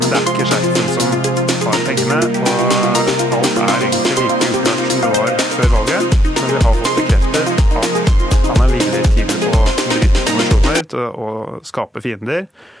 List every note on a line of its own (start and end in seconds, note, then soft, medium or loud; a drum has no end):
0.00 5.59 C3 medium
0.00 1.69 F3 medium
0.00 1.69 G#3 medium
0.00 1.71 F4 medium
0.00 0.06 F4 medium
0.00 0.22 A#4 loud
0.00 0.22 A#5 medium
0.00 open hi-hat loud
0.00 shaker medium
0.14 0.18 G#4 medium
0.14 snare soft
0.14 closed hi-hat soft
0.14 shaker soft
0.26 0.33 F4 medium
0.26 1.64 C5 loud
0.26 1.63 C6 loud
0.26 closed hi-hat medium
0.26 shaker medium
0.39 0.43 F4 medium
0.39 closed hi-hat soft
0.39 shaker soft
0.51 0.55 G#4 medium
0.51 snare medium
0.51 open hi-hat loud
0.51 shaker medium
0.64 0.70 F4 medium
0.64 closed hi-hat soft
0.64 shaker soft
0.75 0.79 F4 medium
0.75 snare medium
0.75 closed hi-hat medium
0.75 shaker medium
0.88 0.92 G#4 medium
0.88 closed hi-hat soft
0.88 shaker soft
1.00 1.06 F4 medium
1.00 open hi-hat loud
1.00 shaker medium
1.12 1.16 F4 medium
1.12 closed hi-hat soft
1.12 shaker soft
1.24 1.28 G#4 medium
1.24 closed hi-hat medium
1.24 shaker medium
1.36 1.43 F4 medium
1.36 closed hi-hat soft
1.36 shaker soft
1.48 1.53 F4 medium
1.48 snare medium
1.48 open hi-hat medium
1.48 shaker loud
1.61 1.65 G#4 medium
1.61 closed hi-hat soft
1.61 shaker soft
1.72 5.59 G3 medium
1.72 5.59 A#3 medium
1.72 10.81 D#4 medium
1.72 1.79 F4 medium
1.72 2.37 A#4 loud
1.72 2.37 A#5 loud
1.72 snare medium
1.72 closed hi-hat medium
1.72 shaker medium
1.86 1.89 F4 medium
1.86 closed hi-hat soft
1.86 shaker soft
1.97 2.01 G4 medium
1.97 open hi-hat loud
1.97 shaker loud
2.10 2.16 F4 medium
2.10 closed hi-hat soft
2.10 shaker soft
2.22 2.26 F4 medium
2.22 closed hi-hat medium
2.22 shaker soft
2.34 2.38 G4 medium
2.34 closed hi-hat soft
2.34 shaker soft
2.46 2.53 F4 medium
2.46 2.90 G4 medium
2.46 2.90 G5 medium
2.46 snare medium
2.46 open hi-hat loud
2.46 shaker medium
2.59 2.62 F4 medium
2.59 closed hi-hat soft
2.59 shaker soft
2.70 2.74 G4 medium
2.70 snare medium
2.70 closed hi-hat medium
2.70 shaker soft
2.83 2.89 F4 medium
2.83 closed hi-hat soft
2.83 shaker soft
2.95 2.99 F4 medium
2.95 3.70 A#4 loud
2.95 3.68 A#5 medium
2.95 open hi-hat loud
2.95 shaker loud
3.07 3.11 G4 medium
3.07 snare medium
3.07 closed hi-hat soft
3.07 shaker soft
3.19 3.26 F4 medium
3.19 closed hi-hat medium
3.19 shaker medium
3.32 3.36 F4 medium
3.32 closed hi-hat soft
3.32 shaker soft
3.43 3.48 G4 medium
3.43 snare medium
3.43 open hi-hat loud
3.43 shaker medium
3.56 3.62 F4 medium
3.56 closed hi-hat soft
3.56 shaker soft
3.68 3.72 F4 medium
3.68 4.12 C5 medium
3.68 4.12 C6 medium
3.68 snare medium
3.68 closed hi-hat medium
3.68 shaker medium
3.81 3.84 G4 medium
3.81 closed hi-hat soft
3.81 shaker soft
3.92 3.99 F4 medium
3.92 open hi-hat loud
3.92 shaker medium
4.04 4.09 F4 medium
4.04 snare medium
4.04 closed hi-hat soft
4.04 shaker soft
4.16 4.21 G4 medium
4.16 5.54 C5 loud
4.16 5.54 C6 loud
4.16 closed hi-hat medium
4.16 shaker medium
4.29 4.36 F4 medium
4.29 closed hi-hat soft
4.29 shaker soft
4.41 4.45 F4 medium
4.41 snare medium
4.41 open hi-hat loud
4.41 shaker medium
4.54 4.57 G4 medium
4.54 closed hi-hat soft
4.54 shaker soft
4.65 4.72 F4 medium
4.65 snare medium
4.65 closed hi-hat medium
4.65 shaker medium
4.77 4.82 F4 medium
4.77 closed hi-hat soft
4.77 shaker soft
4.90 5.00 F4 medium
4.90 open hi-hat loud
4.90 shaker loud
5.03 5.09 F5 medium
5.03 closed hi-hat soft
5.03 shaker soft
5.14 5.21 C5 loud
5.14 closed hi-hat medium
5.14 shaker medium
5.27 5.36 F5 medium
5.27 closed hi-hat soft
5.27 shaker soft
5.39 5.48 D#4 loud
5.39 snare medium
5.39 open hi-hat medium
5.39 shaker medium
5.51 5.55 A#4 medium
5.51 closed hi-hat soft
5.51 shaker soft
5.62 10.81 C3 medium
5.62 9.50 F3 medium
5.62 9.50 G#3 medium
5.62 5.67 F4 medium
5.62 6.27 C5 loud
5.62 6.27 C6 loud
5.62 kick loud
5.62 snare medium
5.62 closed hi-hat medium
5.62 shaker medium
5.75 5.79 G#4 medium
5.75 closed hi-hat soft
5.75 shaker soft
5.87 5.91 D#4 loud
5.87 snare medium
5.87 open hi-hat loud
5.87 shaker medium
6.00 6.04 F4 medium
6.00 closed hi-hat soft
6.00 shaker soft
6.12 6.16 G#4 medium
6.12 kick loud
6.12 snare medium
6.12 closed hi-hat medium
6.12 shaker medium
6.25 6.28 D#4 loud
6.25 closed hi-hat soft
6.25 shaker soft
6.36 6.40 F4 medium
6.36 6.80 A#4 medium
6.36 6.80 A#5 medium
6.36 snare medium
6.36 open hi-hat medium
6.36 shaker medium
6.48 6.53 G#4 medium
6.48 closed hi-hat soft
6.48 shaker soft
6.61 6.65 D#4 loud
6.61 kick loud
6.61 snare medium
6.61 closed hi-hat medium
6.61 shaker soft
6.73 6.77 F4 medium
6.73 closed hi-hat soft
6.73 shaker soft
6.84 6.89 G#4 medium
6.84 7.49 C5 loud
6.84 7.49 C6 loud
6.84 snare medium
6.84 open hi-hat loud
6.84 shaker medium
6.97 7.01 D#4 loud
6.97 closed hi-hat soft
6.97 shaker soft
7.09 7.13 F4 medium
7.09 kick loud
7.09 snare medium
7.09 closed hi-hat medium
7.09 shaker medium
7.22 7.26 G#4 medium
7.22 closed hi-hat soft
7.22 shaker soft
7.34 7.38 D#4 loud
7.34 snare medium
7.34 open hi-hat medium
7.34 shaker medium
7.46 7.50 F4 medium
7.46 closed hi-hat soft
7.46 shaker soft
7.58 7.62 G#4 medium
7.58 8.02 A#4 loud
7.58 8.02 A#5 medium
7.58 kick loud
7.58 snare medium
7.58 closed hi-hat medium
7.58 shaker medium
7.70 7.75 D#4 loud
7.70 closed hi-hat soft
7.70 shaker soft
7.83 7.87 F4 medium
7.83 snare medium
7.83 open hi-hat loud
7.83 shaker medium
7.95 7.99 G#4 medium
7.95 closed hi-hat soft
7.95 shaker soft
8.07 8.11 D#4 loud
8.07 9.44 C5 loud
8.07 9.44 C6 loud
8.07 kick loud
8.07 snare medium
8.07 closed hi-hat medium
8.07 shaker soft
8.19 8.23 F4 medium
8.19 closed hi-hat soft
8.19 shaker soft
8.31 8.35 G#4 medium
8.31 kick medium
8.31 snare medium
8.31 open hi-hat medium
8.31 shaker medium
8.44 8.48 D#4 loud
8.44 closed hi-hat soft
8.44 shaker soft
8.55 8.60 F4 medium
8.55 kick loud
8.55 snare medium
8.55 closed hi-hat medium
8.55 shaker medium
8.68 8.72 G#4 medium
8.68 closed hi-hat soft
8.68 shaker soft
8.80 8.84 D#4 loud
8.80 snare medium
8.80 open hi-hat loud
8.80 shaker loud
8.93 8.96 F4 medium
8.93 closed hi-hat soft
8.93 shaker soft
9.04 9.09 G#4 medium
9.04 kick loud
9.04 snare medium
9.04 closed hi-hat medium
9.04 shaker medium
9.17 9.21 D#4 loud
9.17 closed hi-hat soft
9.17 shaker soft
9.29 9.33 F4 medium
9.29 snare medium
9.29 open hi-hat medium
9.29 shaker medium
9.41 9.45 G#4 medium
9.41 closed hi-hat soft
9.41 shaker soft
9.53 10.81 G3 medium
9.53 10.81 A#3 medium
9.53 9.57 D#4 loud
9.53 10.28 C5 loud
9.53 10.27 C6 loud
9.53 kick loud
9.53 snare medium
9.53 closed hi-hat medium
9.53 shaker soft
9.66 9.70 F4 medium
9.66 snare medium
9.66 closed hi-hat soft
9.66 shaker soft
9.78 9.82 G4 medium
9.78 snare loud
9.78 open hi-hat loud
9.78 shaker medium
9.90 9.94 D#4 loud
9.90 snare medium
9.90 closed hi-hat soft
9.90 shaker soft
10.02 kick loud
10.02 snare loud
10.02 closed hi-hat loud
10.02 shaker soft
10.15 10.19 G4 medium
10.15 snare medium
10.15 closed hi-hat soft
10.15 shaker soft
10.26 10.31 D#4 loud
10.26 10.77 A#4 medium
10.26 10.75 A#5 medium
10.26 snare loud
10.26 open hi-hat medium
10.26 shaker medium
10.39 10.43 F4 medium
10.39 snare medium
10.39 closed hi-hat soft
10.39 shaker soft
10.51 10.55 G4 medium
10.51 kick loud
10.51 snare loud
10.51 closed hi-hat loud
10.51 shaker soft
10.63 10.67 D#4 loud
10.63 snare medium
10.63 closed hi-hat soft
10.63 shaker soft
10.75 10.79 F4 medium
10.75 10.81 G4 loud
10.75 10.81 G5 loud
10.75 snare loud
10.75 open hi-hat loud
10.75 shaker medium